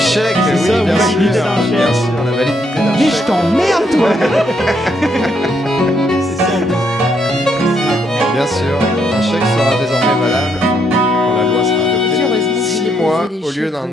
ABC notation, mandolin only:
X:1
M:4/4
L:1/8
Q:"Swing" 1/4=199
K:B
V:1 name="Mandolin"
z2 [B,Fdb] z3 [B,Fdb] z | z8 | z8 | z8 |
z8 | z2 [A,Fcf] z3 [A,Fcf] z | z2 [C^Ecg] z3 [CEcg] z | z2 [A,Ecf] z3 [A,Ecf] z |
z2 [B,Fdb] z3 [B,Fdb] z | [B,Fdb]8- | [B,Fdb]8 |]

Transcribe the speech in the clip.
chèque, c'est oui, ça, bien, oui, sûr, d'un chèque. bien sûr, la validité d'un Mais chèque. je t'emmerde, toi Oui, c'est ça en plus. Je l'ai vu passer. Ah. Bien sûr, un chèque sera désormais valable, enfin, quand la loi sera adoptée, dis, heureusement que j'ai 6 déposé mois au lieu d'un